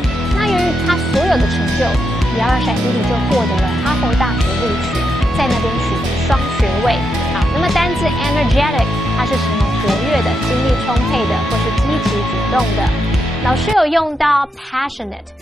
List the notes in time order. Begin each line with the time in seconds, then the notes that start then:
0.03 E1 E2 B2 E3 G#3 B3 E4 B4 E5 G#5 B5, kick, crash
0.31 E1 B2 E3, kick, crash
0.46 snare
0.58 E1 E2 B2 E3 F#5, tambourine, crash
0.84 E2 E3, crash
0.88 B2
1.11 E1 E2 B2 E3 G#5, snare, crash
1.39 E2 B2 E3, kick, crash
1.66 E1 E2 B2 E3, tambourine, crash
1.94 A1 B2 E3 C#5, kick, crash
2.20 B1 B2 D#3 F#3 B3 D#4 B4, kick, crash
2.24 D#4 F#5
2.49 B1 F#3 B3, kick, crash
2.64 snare
2.75 A2 B2 F#3 B3, tambourine, crash
3.02 B1 F#3 B3 G#4, crash
3.29 E2 B2 F#3 B3 B4, snare, crash
3.57 F#3 B3 G#5, kick, crash
3.83 B1 B2 D#5, tambourine, crash
3.87 F#3 B3
4.10 B1 B3 F#5, kick, crash
4.15 F#3
4.38 E1 E2 B2 E3 G#3 B3 E4 B4 E5 G#5, kick, crash
4.66 E1 E2 B2 E3 G#3 B3 E4
4.80 G#3 B3 E4, snare
4.93 B1 E2 B2 E3 G#3 B3 E4 D#5, tambourine, crash
5.07 B2 E3
5.21 E1 E3 G#3 B3 E4 C#5, muted distorted electric guitar stroke, kick
5.34 B2 E3
5.48 E1 E3 G#3 B3 E4 C#5, snare, crash
5.62 B2 E3 G#3 B3 E4
5.75 B1 E2 B2 E3 G#3 B3 E4
5.89 B2 E3 G#3 B3 E4
6.03 E1 E2 B2 E3 G#3 B3 E4, tambourine, crash
6.17 B2 E3
6.32 E3 G#3 B3 E4 D#5, kick
6.44 B2 E3 G#3 B3 E4
6.58 E1 E2 B2 E3 G#3 B3 E4 G#4, kick, crash
6.85 B1 E2 B2 E3 G#3 B3 E4 A4
6.99 G#3 B3 E4
7.12 E1 E2 B2 E3 G#3 B3 E4 G#4, tambourine, crash
7.17 E3
7.27 B2 E3
7.41 E1 E3 G#3 B3 E4 C#5, muted distorted electric guitar stroke, kick
7.56 B2 E3
7.67 E1 E3 G#3 B3 E4 B4, snare, crash
7.81 E3 G#3 B3 E4
7.87 B2
7.95 E1 E2 E3 G#3 B3 E4
7.99 B2 E3
8.09 B2 E3 G#3 B3 E4
8.23 G#1 E2 B2 E3 G#3 B3 E4, tambourine, crash
8.37 B2 E3
8.51 E3 G#3 B3 E4, kick
8.64 B2 E3 G#3 B3 E4
8.78 A1 A2 E3 A3 C#4 E4 A4 C#5, kick, crash
9.05 A1 A2 E3 A3 C#4 E4
9.20 A3 C#4 E4
9.32 E2 A2 E3 A3 C#4 E4, tambourine, crash
9.46 E3 A3
9.60 A1 E3 A3 C#4 E4, muted distorted electric guitar stroke, kick
9.74 E3 A3
9.86 A1 E3 A3 C#4 E4 E5, snare, crash
10.01 E3 A3 C#4 E4
10.14 E2 A2 E3 A3 C#4 E4
10.27 E3 A3 C#4 E4
10.40 A1 A2 E3 A3 C#4 E4, tambourine, crash
10.45 E5
10.54 E3 A3
10.68 E3 A3 C#4 E4, kick
10.82 E3 A3 C#4 E4
10.96 A1 A2 E3 A3 C#4 E4, kick, crash
11.01 C#5
11.22 E2 A2 E3 A3 C#4 E4
11.36 A3 C#4 E4
11.48 A1 A2 E3 A3 C#4 E4, tambourine, crash
11.62 E3 A3
11.75 A1 E3 A3 C#4 E4, muted distorted electric guitar stroke, kick
11.89 E3 A3
12.03 A1 E3 A3 C#4 E4, snare, crash
12.17 E3 A3 C#4 E4
12.31 A1 A2 E3 A3 C#4 E4
12.44 E3 A3 C#4 E4
12.57 A1 A2 E3 A3 C#4 E4, tambourine, crash
12.72 E3 A3
12.85 E3 A3 C#4 E4, kick
12.98 E3 A3 C#4 E4
13.12 E1 E2 B2 E3 G#3 B3 E4 B4 D#5, kick, crash
13.40 E1 E2 B2 E3 G#3 B3 E4
13.54 G#3 B3 E4
13.67 B1 E2 E3 G#3 B3 E4, tambourine, crash